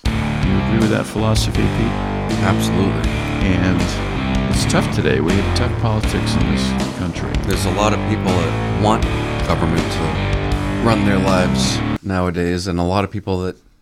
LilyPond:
<<
  \new Staff \with { instrumentName = "Overdriven electric guitar" } { \clef bass \time 4/4 \key g \major \tempo 4 = 80 <d, a, d>8 <c g c'>8 r8 <d, a,>8 <g, d g>4 <a, e a>4 | <d, a, d>4 <g, d g>8 <c g c'>8 <d, a, d>8 <d, a,>8 <f, c f>8 <d, a,>8 | <d, a, d>8 <c g c'>8 r8 <d, a,>8 <g, d g>4 <a, e a>4 | <d, a, d>4 <g, d g>8 <g, d g>4 <c g c'>4 <d, a, d>8 | }
  \new Staff \with { instrumentName = "Fingered electric bass" } { \clef bass \time 4/4 \key g \major d,,8 c,8 r8 d,,8 g,,4 a,,4 | d,,4 g,,8 c,8 d,,8 d,,8 f,,8 d,,8 | d,,8 c,8 r8 d,,8 g,,4 a,,4 | d,,4 g,,8 g,,4 c,4 d,,8 | }
  \new DrumStaff \with { instrumentName = "Drums" } \drummode { \time 4/4 <hho bd>8 bd8 <hho sn>8. bd16 <hho bd>4 <hho sn>4 | <hho bd>8 bd8 <hho sn>8. bd16 <hho bd>4 <hho sn>4 | <hho bd>8 bd8 <hho sn>8. bd16 <hho bd>4 <hho sn>4 | <hho bd>8 bd8 <hho sn>8. bd16 <hho bd>4 <hho sn>4 | }
>>